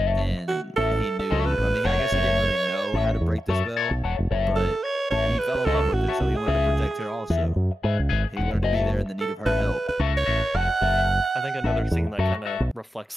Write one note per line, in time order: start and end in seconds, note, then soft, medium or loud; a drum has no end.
0.00 0.32 F#1 medium
0.00 0.21 A4 medium
0.00 0.21 C#5 medium
0.00 0.21 E5 medium
0.38 muted clean electric guitar stroke soft
0.48 0.61 F#4 medium
0.48 muted clean electric guitar stroke soft
0.76 1.01 A1 medium
0.76 1.16 A4 loud
0.76 0.90 A4 medium
0.76 0.91 C#5 medium
0.76 0.91 E5 medium
0.93 muted clean electric guitar stroke soft
1.19 1.47 A4 medium
1.19 muted fingered electric bass stroke soft
1.19 muted clean electric guitar stroke medium
1.30 1.55 C#2 medium
1.30 1.52 A4 loud
1.30 1.45 C#5 loud
1.30 1.45 E5 loud
1.46 1.88 B4 loud
1.46 muted clean electric guitar stroke soft
1.58 1.71 A1 medium
1.58 muted clean electric guitar stroke soft
1.73 muted clean electric guitar stroke soft
1.84 1.98 F1 medium
1.84 1.99 A4 medium
1.84 1.99 C#5 medium
1.84 3.49 C#5 loud
1.84 1.99 F#5 medium
1.99 2.12 A4 soft
1.99 2.11 C#5 medium
1.99 2.11 E5 medium
2.12 2.49 F#1 medium
2.12 2.38 A4 medium
2.12 2.38 C#5 medium
2.12 2.38 E5 medium
2.55 muted clean electric guitar stroke soft
2.67 muted clean electric guitar stroke soft
2.93 3.17 A1 medium
2.93 3.08 A4 medium
2.93 3.08 C#5 medium
2.93 3.09 E5 medium
3.11 muted clean electric guitar stroke medium
3.21 3.34 E2 medium
3.38 muted clean electric guitar stroke soft
3.48 3.61 F#2 medium
3.48 3.66 A4 medium
3.48 3.64 C#5 medium
3.48 3.64 E5 medium
3.65 muted clean electric guitar stroke medium
3.77 3.93 A4 medium
3.77 3.91 C#5 medium
3.77 3.90 E5 loud
3.91 4.01 B1 medium
3.91 muted clean electric guitar stroke soft
4.03 4.16 E1 medium
4.03 4.17 A4 medium
4.03 4.17 C#5 medium
4.03 4.18 F#5 medium
4.18 4.29 F1 loud
4.18 muted clean electric guitar stroke soft
4.31 4.67 F#1 loud
4.31 4.56 A4 medium
4.31 4.56 C#5 medium
4.31 4.56 E5 medium
4.56 4.84 A4 loud
4.74 muted clean electric guitar stroke soft
4.83 5.10 C#5 loud
4.83 muted clean electric guitar stroke soft
5.11 5.35 A1 loud
5.11 5.25 A4 medium
5.11 5.40 C#5 loud
5.11 5.26 C#5 medium
5.11 5.26 E5 medium
5.27 muted clean electric guitar stroke soft
5.38 5.67 B4 loud
5.54 muted clean electric guitar stroke soft
5.54 muted fingered electric bass stroke soft
5.65 5.89 C#2 medium
5.65 5.95 A4 loud
5.65 5.87 A4 medium
5.65 5.81 C#5 medium
5.65 5.80 E5 loud
5.81 muted clean electric guitar stroke soft
5.92 6.06 A1 medium
5.92 6.38 F#4 medium
5.92 muted clean electric guitar stroke soft
6.08 6.18 A4 medium
6.08 6.19 C#5 medium
6.08 6.19 E5 medium
6.20 6.34 C2 medium
6.20 muted clean electric guitar stroke soft
6.35 7.45 G#4 medium
6.35 muted clean electric guitar stroke soft
6.46 6.84 C#2 loud
6.46 6.72 G#4 medium
6.46 6.72 B4 medium
6.46 6.73 E5 medium
6.91 muted clean electric guitar stroke soft
7.02 muted clean electric guitar stroke soft
7.30 7.53 E2 medium
7.30 7.43 G#4 medium
7.30 7.43 B4 medium
7.30 7.43 E5 medium
7.44 muted clean electric guitar stroke soft
7.56 7.69 F#2 loud
7.71 muted clean electric guitar stroke soft
7.83 7.97 G#2 medium
7.83 8.00 G#4 loud
7.83 7.98 B4 medium
7.83 7.97 E5 loud
7.99 8.09 C#2 medium
7.99 muted clean electric guitar stroke soft
8.09 8.24 G#1 medium
8.09 8.27 G#4 medium
8.09 8.24 B4 medium
8.09 8.23 E5 medium
8.24 muted clean electric guitar stroke soft
8.36 8.51 E1 medium
8.36 8.51 G#4 medium
8.36 8.51 B4 medium
8.36 8.51 F#5 medium
8.52 8.64 F1 medium
8.52 muted clean electric guitar stroke soft
8.63 9.01 F#1 loud
8.63 8.74 F4 medium
8.63 8.75 G#4 medium
8.63 8.75 D#5 loud
8.74 8.89 F#4 medium
8.74 8.89 A4 medium
8.74 8.90 E5 loud
9.06 muted clean electric guitar stroke soft
9.19 9.33 A4 medium
9.19 muted clean electric guitar stroke soft
9.45 9.70 A1 medium
9.45 9.60 F#4 medium
9.45 9.60 A4 medium
9.45 9.85 B4 loud
9.45 9.60 E5 medium
9.61 muted clean electric guitar stroke soft
9.88 10.01 B4 medium
9.88 muted clean electric guitar stroke soft
9.88 muted fingered electric bass stroke soft
9.99 10.23 C#2 medium
9.99 10.17 F#4 loud
9.99 10.14 A4 loud
9.99 10.13 E5 loud
10.15 10.58 C#5 loud
10.15 muted clean electric guitar stroke soft
10.26 10.41 A1 medium
10.26 10.44 F#4 medium
10.26 10.42 A4 medium
10.26 10.41 E5 medium
10.43 muted clean electric guitar stroke soft
10.54 10.68 F1 medium
10.54 10.68 F#4 medium
10.54 10.69 A4 medium
10.54 10.69 F#5 medium
10.54 12.19 F#5 loud
10.69 muted clean electric guitar stroke soft
10.81 11.18 F#1 loud
10.81 11.07 F#4 medium
10.81 11.07 A4 medium
10.81 11.07 E5 medium
11.24 muted clean electric guitar stroke soft
11.37 muted clean electric guitar stroke soft
11.64 11.87 A1 medium
11.64 11.78 F#4 medium
11.64 11.78 A4 medium
11.64 11.79 E5 medium
11.80 muted clean electric guitar stroke medium
11.91 12.04 E2 loud
12.07 muted clean electric guitar stroke soft
12.18 12.31 F#2 medium
12.18 12.36 F#4 loud
12.18 12.34 A4 loud
12.18 12.33 E5 loud
12.34 muted clean electric guitar stroke medium
12.45 12.62 F#4 medium
12.45 12.61 A4 medium
12.45 12.60 E5 medium
12.60 12.71 B1 medium
12.60 muted clean electric guitar stroke soft